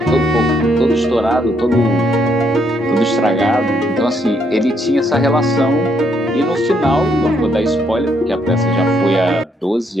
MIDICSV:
0, 0, Header, 1, 5, 480
1, 0, Start_track
1, 0, Key_signature, -5, "minor"
1, 0, Tempo, 554529
1, 41, Time_signature, 3, 2, 24, 8
1, 2441, Tempo, 575816
1, 5321, Tempo, 549451
1, 8081, End_track
2, 0, Start_track
2, 0, Title_t, "Synth pluck"
2, 0, Program_c, 0, 84
2, 60, Note_on_c, 0, 63, 92
2, 127, Note_off_c, 0, 63, 0
2, 190, Note_on_c, 0, 66, 54
2, 254, Note_off_c, 0, 66, 0
2, 311, Note_on_c, 0, 66, 61
2, 374, Note_off_c, 0, 66, 0
2, 424, Note_on_c, 0, 63, 81
2, 490, Note_off_c, 0, 63, 0
2, 550, Note_on_c, 0, 66, 64
2, 614, Note_off_c, 0, 66, 0
2, 662, Note_on_c, 0, 70, 64
2, 728, Note_off_c, 0, 70, 0
2, 780, Note_on_c, 0, 63, 84
2, 846, Note_off_c, 0, 63, 0
2, 900, Note_on_c, 0, 75, 72
2, 965, Note_off_c, 0, 75, 0
2, 1132, Note_on_c, 0, 63, 88
2, 1199, Note_off_c, 0, 63, 0
2, 1372, Note_on_c, 0, 66, 60
2, 1438, Note_off_c, 0, 66, 0
2, 1485, Note_on_c, 0, 70, 75
2, 1553, Note_off_c, 0, 70, 0
2, 1599, Note_on_c, 0, 73, 54
2, 1669, Note_off_c, 0, 73, 0
2, 1722, Note_on_c, 0, 73, 62
2, 1792, Note_off_c, 0, 73, 0
2, 1843, Note_on_c, 0, 70, 94
2, 1913, Note_off_c, 0, 70, 0
2, 1958, Note_on_c, 0, 73, 65
2, 2030, Note_off_c, 0, 73, 0
2, 2080, Note_on_c, 0, 77, 65
2, 2152, Note_off_c, 0, 77, 0
2, 2205, Note_on_c, 0, 70, 72
2, 2275, Note_off_c, 0, 70, 0
2, 2329, Note_on_c, 0, 82, 59
2, 2399, Note_off_c, 0, 82, 0
2, 2561, Note_on_c, 0, 70, 82
2, 2631, Note_off_c, 0, 70, 0
2, 2803, Note_on_c, 0, 73, 53
2, 2873, Note_off_c, 0, 73, 0
2, 2916, Note_on_c, 0, 68, 79
2, 2988, Note_off_c, 0, 68, 0
2, 3034, Note_on_c, 0, 72, 52
2, 3106, Note_off_c, 0, 72, 0
2, 3154, Note_on_c, 0, 72, 59
2, 3226, Note_off_c, 0, 72, 0
2, 3271, Note_on_c, 0, 68, 82
2, 3345, Note_off_c, 0, 68, 0
2, 3393, Note_on_c, 0, 72, 56
2, 3467, Note_off_c, 0, 72, 0
2, 3516, Note_on_c, 0, 75, 58
2, 3590, Note_off_c, 0, 75, 0
2, 3634, Note_on_c, 0, 68, 74
2, 3709, Note_off_c, 0, 68, 0
2, 3760, Note_on_c, 0, 77, 52
2, 3834, Note_off_c, 0, 77, 0
2, 4006, Note_on_c, 0, 68, 68
2, 4080, Note_off_c, 0, 68, 0
2, 4255, Note_on_c, 0, 72, 52
2, 4326, Note_off_c, 0, 72, 0
2, 4374, Note_on_c, 0, 70, 81
2, 4445, Note_off_c, 0, 70, 0
2, 4494, Note_on_c, 0, 73, 51
2, 4565, Note_off_c, 0, 73, 0
2, 4616, Note_on_c, 0, 73, 61
2, 4686, Note_off_c, 0, 73, 0
2, 4732, Note_on_c, 0, 70, 73
2, 4803, Note_off_c, 0, 70, 0
2, 4852, Note_on_c, 0, 73, 52
2, 4922, Note_off_c, 0, 73, 0
2, 4968, Note_on_c, 0, 77, 57
2, 5039, Note_off_c, 0, 77, 0
2, 5082, Note_on_c, 0, 70, 80
2, 5153, Note_off_c, 0, 70, 0
2, 5199, Note_on_c, 0, 82, 55
2, 5270, Note_off_c, 0, 82, 0
2, 5444, Note_on_c, 0, 70, 73
2, 5515, Note_off_c, 0, 70, 0
2, 5688, Note_on_c, 0, 73, 51
2, 5758, Note_off_c, 0, 73, 0
2, 5805, Note_on_c, 0, 63, 74
2, 5876, Note_off_c, 0, 63, 0
2, 5928, Note_on_c, 0, 66, 53
2, 5998, Note_off_c, 0, 66, 0
2, 6053, Note_on_c, 0, 66, 54
2, 6121, Note_off_c, 0, 66, 0
2, 6173, Note_on_c, 0, 63, 80
2, 6241, Note_off_c, 0, 63, 0
2, 6287, Note_on_c, 0, 66, 55
2, 6356, Note_off_c, 0, 66, 0
2, 6413, Note_on_c, 0, 70, 54
2, 6480, Note_off_c, 0, 70, 0
2, 6527, Note_on_c, 0, 63, 73
2, 6595, Note_off_c, 0, 63, 0
2, 6648, Note_on_c, 0, 75, 56
2, 6716, Note_off_c, 0, 75, 0
2, 6888, Note_on_c, 0, 63, 73
2, 6954, Note_off_c, 0, 63, 0
2, 7112, Note_on_c, 0, 66, 55
2, 7183, Note_off_c, 0, 66, 0
2, 7233, Note_on_c, 0, 70, 72
2, 7302, Note_off_c, 0, 70, 0
2, 7359, Note_on_c, 0, 73, 47
2, 7427, Note_off_c, 0, 73, 0
2, 7465, Note_on_c, 0, 73, 57
2, 7537, Note_off_c, 0, 73, 0
2, 7585, Note_on_c, 0, 70, 80
2, 7658, Note_off_c, 0, 70, 0
2, 7701, Note_on_c, 0, 73, 57
2, 7776, Note_off_c, 0, 73, 0
2, 7826, Note_on_c, 0, 77, 56
2, 7902, Note_off_c, 0, 77, 0
2, 7941, Note_on_c, 0, 70, 74
2, 8020, Note_off_c, 0, 70, 0
2, 8081, End_track
3, 0, Start_track
3, 0, Title_t, "Ambient pad"
3, 0, Program_c, 1, 92
3, 0, Note_on_c, 1, 58, 67
3, 52, Note_on_c, 1, 66, 68
3, 58, Note_on_c, 1, 75, 62
3, 1479, Note_off_c, 1, 66, 0
3, 1481, Note_on_c, 1, 65, 67
3, 1482, Note_off_c, 1, 75, 0
3, 1483, Note_on_c, 1, 73, 68
3, 2889, Note_off_c, 1, 58, 0
3, 2909, Note_on_c, 1, 75, 64
3, 2911, Note_on_c, 1, 56, 68
3, 2920, Note_off_c, 1, 73, 0
3, 4369, Note_off_c, 1, 75, 0
3, 4370, Note_off_c, 1, 56, 0
3, 4376, Note_on_c, 1, 58, 58
3, 4376, Note_on_c, 1, 70, 61
3, 5804, Note_off_c, 1, 65, 0
3, 5807, Note_on_c, 1, 66, 65
3, 7232, Note_off_c, 1, 66, 0
3, 7245, Note_on_c, 1, 65, 67
3, 8081, Note_off_c, 1, 58, 0
3, 8081, Note_off_c, 1, 65, 0
3, 8081, Note_off_c, 1, 70, 0
3, 8081, End_track
4, 0, Start_track
4, 0, Title_t, "Felt piano"
4, 0, Program_c, 2, 0
4, 0, Control_c, 2, 64, 127
4, 51, Note_on_c, 2, 39, 61
4, 59, Control_c, 2, 64, 0
4, 209, Control_c, 2, 64, 127
4, 296, Note_on_c, 2, 58, 50
4, 538, Note_on_c, 2, 70, 62
4, 674, Note_off_c, 2, 58, 0
4, 773, Note_on_c, 2, 66, 65
4, 912, Note_off_c, 2, 70, 0
4, 999, Note_on_c, 2, 70, 57
4, 1146, Note_off_c, 2, 66, 0
4, 1251, Note_on_c, 2, 66, 52
4, 1378, Note_off_c, 2, 70, 0
4, 1444, Note_off_c, 2, 39, 0
4, 1481, Note_off_c, 2, 66, 0
4, 1489, Note_on_c, 2, 46, 66
4, 1490, Control_c, 2, 64, 0
4, 1623, Control_c, 2, 64, 127
4, 1713, Note_on_c, 2, 58, 46
4, 1961, Note_on_c, 2, 70, 60
4, 2100, Note_off_c, 2, 58, 0
4, 2190, Note_on_c, 2, 65, 55
4, 2346, Note_off_c, 2, 70, 0
4, 2454, Note_on_c, 2, 70, 50
4, 2578, Note_off_c, 2, 65, 0
4, 2683, Note_on_c, 2, 65, 36
4, 2827, Note_off_c, 2, 70, 0
4, 2890, Note_off_c, 2, 46, 0
4, 2913, Note_on_c, 2, 44, 42
4, 2919, Note_off_c, 2, 65, 0
4, 2930, Control_c, 2, 64, 0
4, 3086, Control_c, 2, 64, 127
4, 3161, Note_on_c, 2, 63, 33
4, 3402, Note_on_c, 2, 72, 40
4, 3545, Note_off_c, 2, 63, 0
4, 3639, Note_on_c, 2, 75, 41
4, 3791, Note_off_c, 2, 72, 0
4, 3893, Note_on_c, 2, 72, 35
4, 4031, Note_off_c, 2, 75, 0
4, 4136, Note_on_c, 2, 65, 33
4, 4280, Note_off_c, 2, 72, 0
4, 4338, Note_off_c, 2, 44, 0
4, 4370, Note_on_c, 2, 46, 45
4, 4375, Note_off_c, 2, 65, 0
4, 4388, Control_c, 2, 64, 0
4, 4536, Control_c, 2, 64, 127
4, 4615, Note_on_c, 2, 61, 35
4, 4860, Note_on_c, 2, 70, 45
4, 4993, Note_off_c, 2, 61, 0
4, 5094, Note_on_c, 2, 73, 45
4, 5232, Note_off_c, 2, 70, 0
4, 5331, Note_on_c, 2, 70, 46
4, 5469, Note_off_c, 2, 73, 0
4, 5582, Note_on_c, 2, 65, 40
4, 5710, Note_off_c, 2, 70, 0
4, 5764, Note_off_c, 2, 46, 0
4, 5811, Note_off_c, 2, 65, 0
4, 5815, Note_on_c, 2, 39, 49
4, 5818, Control_c, 2, 64, 0
4, 5964, Control_c, 2, 64, 127
4, 6059, Note_on_c, 2, 63, 43
4, 6297, Note_on_c, 2, 70, 51
4, 6433, Note_off_c, 2, 63, 0
4, 6529, Note_on_c, 2, 75, 51
4, 6668, Note_off_c, 2, 70, 0
4, 6776, Note_on_c, 2, 70, 52
4, 6902, Note_off_c, 2, 75, 0
4, 7011, Note_on_c, 2, 66, 48
4, 7145, Note_off_c, 2, 70, 0
4, 7201, Note_off_c, 2, 39, 0
4, 7238, Note_off_c, 2, 66, 0
4, 7239, Note_on_c, 2, 46, 55
4, 7243, Control_c, 2, 64, 0
4, 7402, Control_c, 2, 64, 127
4, 7475, Note_on_c, 2, 61, 38
4, 7723, Note_on_c, 2, 70, 44
4, 7858, Note_off_c, 2, 61, 0
4, 7964, Note_on_c, 2, 73, 41
4, 8081, Note_off_c, 2, 46, 0
4, 8081, Note_off_c, 2, 70, 0
4, 8081, Note_off_c, 2, 73, 0
4, 8081, End_track
5, 0, Start_track
5, 0, Title_t, "Cello"
5, 0, Program_c, 3, 42
5, 43, Note_on_c, 3, 66, 104
5, 535, Note_on_c, 3, 58, 87
5, 548, Note_off_c, 3, 66, 0
5, 1242, Note_off_c, 3, 58, 0
5, 1478, Note_on_c, 3, 61, 87
5, 2208, Note_on_c, 3, 63, 79
5, 2221, Note_off_c, 3, 61, 0
5, 2438, Note_off_c, 3, 63, 0
5, 2443, Note_on_c, 3, 61, 78
5, 2908, Note_off_c, 3, 61, 0
5, 2914, Note_on_c, 3, 61, 70
5, 3391, Note_on_c, 3, 60, 50
5, 3404, Note_off_c, 3, 61, 0
5, 4128, Note_off_c, 3, 60, 0
5, 4371, Note_on_c, 3, 61, 76
5, 5081, Note_on_c, 3, 63, 64
5, 5094, Note_off_c, 3, 61, 0
5, 5314, Note_on_c, 3, 65, 68
5, 5327, Note_off_c, 3, 63, 0
5, 5453, Note_on_c, 3, 66, 69
5, 5466, Note_off_c, 3, 65, 0
5, 5562, Note_on_c, 3, 70, 69
5, 5575, Note_off_c, 3, 66, 0
5, 5692, Note_on_c, 3, 68, 69
5, 5705, Note_off_c, 3, 70, 0
5, 5799, Note_on_c, 3, 66, 81
5, 5812, Note_off_c, 3, 68, 0
5, 6290, Note_on_c, 3, 58, 68
5, 6303, Note_off_c, 3, 66, 0
5, 6997, Note_off_c, 3, 58, 0
5, 7231, Note_on_c, 3, 61, 86
5, 7953, Note_on_c, 3, 63, 72
5, 7966, Note_off_c, 3, 61, 0
5, 8081, Note_off_c, 3, 63, 0
5, 8081, End_track
0, 0, End_of_file